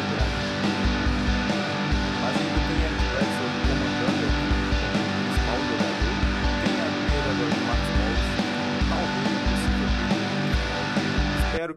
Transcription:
Already playing: overdriven electric guitar G2 D3 G3 B3 D4
0.18 overdriven electric guitar G2 D3 G3 B3 D4, kick, open hi-hat
0.40 overdriven electric guitar G3 B3 D4
0.63 overdriven electric guitar G2 D3 G3 B3 D4, snare, open hi-hat
0.84 overdriven electric guitar G3 B3 D4, kick
1.06 kick, open hi-hat
1.26 overdriven electric guitar G3 B3 D4, kick
1.47 overdriven electric guitar D3 G3 B3 D4, snare, open hi-hat
1.91 overdriven electric guitar G2 D3 G3 B3 D4, kick, open hi-hat
2.13 overdriven electric guitar G3 B3 D4
2.34 overdriven electric guitar G2 D3 G3 B3 D4, snare, open hi-hat
2.56 overdriven electric guitar G3 B3 D4, kick
2.68 snare
2.78 kick, open hi-hat
2.98 overdriven electric guitar G3 B3 D4, kick
3.20 overdriven electric guitar D3 G3 B3 D4, snare, open hi-hat
3.63 overdriven electric guitar G2 D3 G3 B3 D4, kick, open hi-hat
3.85 overdriven electric guitar G3 B3 D4
4.07 overdriven electric guitar G2 D3 G3 B3 D4, snare, open hi-hat
4.28 overdriven electric guitar G3 B3 D4, kick
4.51 kick, open hi-hat
4.71 overdriven electric guitar G3 B3 D4, kick
4.93 overdriven electric guitar D3 G3 B3 D4, snare, open hi-hat
5.34 overdriven electric guitar G2 D3 G3 B3 D4, kick, open hi-hat
5.57 overdriven electric guitar G3 B3 D4
5.79 overdriven electric guitar G2 D3 G3 B3 D4, snare, open hi-hat
6.00 overdriven electric guitar G3 B3 D4, kick
6.23 kick, open hi-hat
6.43 overdriven electric guitar G3 B3 D4, kick
6.64 overdriven electric guitar D3 G3 B3 D4, snare, open hi-hat
7.08 overdriven electric guitar G2 D3 G3 B3 D4, kick, open hi-hat
7.29 overdriven electric guitar G3 B3 D4
7.50 overdriven electric guitar G2 D3 G3 B3 D4, snare, open hi-hat
7.72 overdriven electric guitar G3 B3 D4, kick
7.95 kick, open hi-hat
8.15 overdriven electric guitar G3 B3 D4, kick
8.36 overdriven electric guitar D3 G3 B3 D4, snare, open hi-hat
8.79 overdriven electric guitar G2 D3 G3 B3 D4, kick, open hi-hat
9.01 overdriven electric guitar G3 B3 D4
9.23 overdriven electric guitar G2 D3 G3 B3 D4, snare, open hi-hat
9.45 overdriven electric guitar G3 B3 D4, kick
9.68 kick, open hi-hat
9.87 overdriven electric guitar G3 B3 D4, kick
10.09 overdriven electric guitar D3 G3 B3 D4, snare, open hi-hat
10.52 overdriven electric guitar G2 D3 G3 B3 D4, kick, open hi-hat
10.73 overdriven electric guitar G3 B3 D4
10.95 overdriven electric guitar G2 D3 G3 B3 D4, snare, open hi-hat
11.17 overdriven electric guitar G3 B3 D4, kick
11.39 kick, open hi-hat

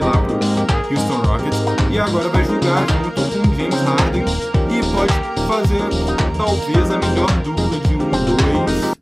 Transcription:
Already playing: analog synth pad D#4 D#5, clean electric guitar D#4
0.01 tine electric piano F3 G#3 C4 D#4 G4, closed hi-hat, tambourine, low conga
0.13 analog synth bass G#1, tine electric piano G#3 A#3 C4 D#4 G4, analog synth pad A#3 A#4, kick, closed hi-hat, tambourine, high conga
0.29 closed hi-hat
0.41 analog synth bass G#2, cross-stick, open hi-hat, tambourine, high bongo
0.55 tine electric piano G#3 A#3 C4 D#4 G4, closed hi-hat, tambourine, high conga
0.69 analog synth bass G#1, clean electric guitar G#4, kick, clap, closed hi-hat, tambourine
0.84 closed hi-hat
0.96 analog synth bass G#2, tine electric piano G#3 A#3 C4 D#4 G#4, open hi-hat, tambourine, high bongo, high conga
1.12 closed hi-hat, tambourine
1.24 analog synth bass G#1, kick, closed hi-hat, tambourine
1.39 tine electric piano G#3 A#3 C4 D#4 G4, closed hi-hat, high bongo, high conga
1.52 analog synth bass G#2, open hi-hat, tambourine
1.66 clean electric guitar D#4, closed hi-hat, tambourine
1.78 analog synth bass G#1, tine electric piano G#3 A#3 C4 D#4 G4, kick, clap, closed hi-hat, tambourine, low conga
1.94 closed hi-hat, high bongo, high conga
2.06 analog synth bass G#2, open hi-hat, tambourine, low conga
2.21 closed hi-hat, tambourine
2.34 analog synth bass C#2, tine electric piano F3 C4 C#4 D#4 G#4, clean electric guitar D#4, kick, closed hi-hat, tambourine, high bongo, high conga
2.49 clean electric guitar D#4, closed hi-hat
2.62 analog synth bass C#3, cross-stick, open hi-hat, tambourine
2.76 tine electric piano F3 C4 C#4 D#4 G#4, clean electric guitar F4, closed hi-hat, tambourine, high conga
2.89 analog synth bass C#2, clean electric guitar D#4, kick, clap, closed hi-hat, tambourine, high bongo
3.04 closed hi-hat
3.17 analog synth bass C#3, tine electric piano F3 C4 C#4 D#4 A#4, open hi-hat, tambourine, high conga
3.31 closed hi-hat, tambourine, high bongo, low conga
3.44 analog synth bass C#2, kick, closed hi-hat, tambourine
3.59 tine electric piano F3 C4 C#4 D#4 G#4, closed hi-hat, high conga
3.71 analog synth bass C#3, clean electric guitar C4, open hi-hat, tambourine
3.86 closed hi-hat, tambourine, high bongo
3.99 analog synth bass C#2, tine electric piano F3 C4 C#4 D#4 G#4, kick, clap, closed hi-hat, tambourine
4.14 closed hi-hat, high conga, low conga
4.27 analog synth bass D#1, open hi-hat, tambourine, high bongo
4.42 closed hi-hat, tambourine, low conga
4.54 analog synth bass D#2, tine electric piano F3 A#3 C#4 D#4 G4, kick, closed hi-hat, tambourine, high conga
4.70 closed hi-hat
4.82 analog synth bass D#1, cross-stick, open hi-hat, tambourine, high bongo
4.97 tine electric piano F3 A#3 C#4 D#4 G4, closed hi-hat, tambourine, high conga
5.09 analog synth bass D#2, clean electric guitar G4, kick, clap, closed hi-hat, tambourine
5.23 closed hi-hat, high bongo
5.37 analog synth bass D#1, tine electric piano F3 A#3 C#4 D#4 A#4, open hi-hat, tambourine, high conga
5.52 closed hi-hat, tambourine
5.65 analog synth bass D#2, kick, closed hi-hat, tambourine
5.79 tine electric piano F3 A#3 C#4 D#4 G4, closed hi-hat, high bongo, high conga
5.91 analog synth bass D#1, open hi-hat, tambourine
6.07 clean electric guitar D#4, closed hi-hat, tambourine
6.19 analog synth bass D#2, tine electric piano F3 A#3 C#4 D#4 G4, kick, clap, closed hi-hat, tambourine, high bongo, low conga
6.34 closed hi-hat, high conga
6.47 analog synth bass F1, open hi-hat, tambourine, low conga
6.62 closed hi-hat, tambourine
6.74 analog synth bass F2, tine electric piano F3 G#3 C4 D#4 G4, clean electric guitar D#4, kick, closed hi-hat, tambourine, high bongo, high conga
6.90 clean electric guitar D#4, closed hi-hat
7.02 analog synth bass F1, clean electric guitar C4, cross-stick, open hi-hat, tambourine
7.17 tine electric piano F3 G#3 C4 D#4 G4, closed hi-hat, tambourine, high bongo, high conga
7.28 analog synth bass F2, kick, clap, closed hi-hat, tambourine
7.44 closed hi-hat
7.57 analog synth bass F1, tine electric piano F3 G#3 C4 D#4 G#4, open hi-hat, tambourine, high conga
7.72 closed hi-hat, tambourine, high bongo, low conga
7.85 analog synth bass F2, kick, closed hi-hat, tambourine
7.99 tine electric piano F3 G#3 C4 D#4 G4, closed hi-hat, high conga
8.12 analog synth bass F1, clean electric guitar C4, open hi-hat, tambourine, high bongo
8.27 cross-stick, closed hi-hat, tambourine
8.39 analog synth bass F2, tine electric piano F3 G#3 C4 D#4 G4, kick, clap, closed hi-hat, tambourine
8.55 clean electric guitar C4, closed hi-hat, high conga, low conga
8.67 analog synth bass F1, clean electric guitar D#4, open hi-hat, tambourine, high bongo
8.82 tine electric piano F3 G#3 C4 D#4 G4, closed hi-hat, tambourine, low conga

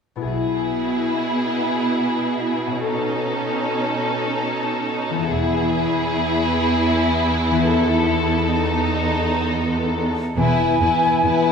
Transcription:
0.16 harp B2 B3 E4
0.21 double bass section B1, cello section B2, violin section E4, harp G#4
0.26 viola section B3, violin section G#4
2.67 harp B2
2.71 harp C#4
2.76 harp D#4
2.80 harp A4
2.85 viola section C#4, violin section D#4 A4
5.10 harp E3
5.14 harp B3
5.19 harp E4
5.23 harp G#4
5.28 double bass section E1, cello section E2, viola section B3, violin section E4 G#4
7.51 harp E3
7.55 harp B3
7.60 harp D#4
7.64 harp A4
7.70 violin section A4
8.50 violin section D#4
10.37 double bass section E1, cello section E2, harp E3, viola section B3, violin section E4 B4, flute G#5
10.59 harp B3
10.80 cello section E2, viola section B3, harp E4, violin section E4 B4
11.03 harp B4
11.23 cello section E2, viola section B3, harp E4, violin section E4 B4
11.45 harp E5

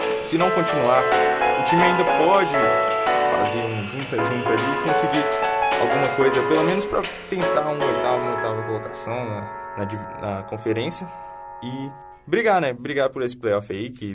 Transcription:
0.00 grand piano A4, snare
0.10 upright bass C#2, hi-hat pedal, ride
0.28 ride
0.38 upright bass D2, grand piano A4 C5 E5, ride
0.66 upright bass C2, grand piano F#4 A4 D5, hi-hat pedal, ride
0.75 upright bass A1
0.84 upright bass F#1, ride
0.95 upright bass B1, grand piano A4 C5 E5
1.11 grand piano D3 A3 C4 F#4 A4 C5 F#5, snare, ride
1.23 upright bass A1, hi-hat pedal
1.38 grand piano B4 F5 G#5, kick, ride
1.50 upright bass C#2, ride
1.66 grand piano A5, muted upright bass stroke, ride
1.77 upright bass B1, grand piano C#3 G#3 B3 F4, hi-hat pedal, ride
1.81 grand piano F5 G#5 B5
1.87 upright bass G#1
1.97 upright bass F1
2.06 upright bass C#2, grand piano C#3 G#3 B3 C#4 F5 G#5, ride
2.10 grand piano B4
2.33 upright bass F2, hi-hat pedal, ride
2.51 grand piano A4 C#5 E5, ride
2.61 upright bass F#2, grand piano E3 A3 C#4 F#4, ride
2.88 upright bass A2, hi-hat pedal, ride
3.06 grand piano D3 A3 B3 F#4 A4 D5 F#5, kick, crash
3.16 upright bass B2
3.44 upright bass A2, hi-hat pedal, ride
3.61 muted upright bass stroke, ride
3.71 upright bass C#3, ride
3.90 muted upright bass stroke
3.99 upright bass B2, hi-hat pedal, ride
4.18 grand piano C#3 G#3 B3 F4, ride
4.28 upright bass G#2, ride
4.46 grand piano C#3 G#3 B3 F4
4.56 upright bass F2, snare, hi-hat pedal, ride
4.74 kick, ride
4.84 upright bass D2, grand piano C#5, brush sweep, snare
4.88 grand piano A4 F#5
5.13 upright bass C#2, grand piano A4 C#5 E5, snare, hi-hat pedal
5.31 snare
5.42 upright bass E2, grand piano C#5 F#5 A5, brush sweep, snare
5.62 grand piano G#5
5.71 upright bass D2, grand piano D3 A3 C#4 F#4 F#5, snare, hi-hat pedal
5.88 grand piano G#4 B4 F5, muted upright bass stroke, snare
6.00 upright bass C#2, brush sweep, snare
6.20 grand piano C#3 G#3 B3 F4
6.32 upright bass F2, snare, hi-hat pedal
6.53 grand piano C#3 G#3 B3 C#4, snare
6.66 upright bass G#2, brush sweep, snare
6.87 muted upright bass stroke
7.01 upright bass F2, snare, hi-hat pedal
7.39 upright bass F#1, grand piano F#2 F#3 A3 E4 C#5, kick, snare
7.80 upright bass F#1, grand piano F#2 F#3 A3 E4 G#4 C#5, kick, crash
7.88 grand piano B4
7.97 grand piano E5
8.06 grand piano G#5
8.16 grand piano B5
8.26 grand piano E6
8.38 grand piano G#6

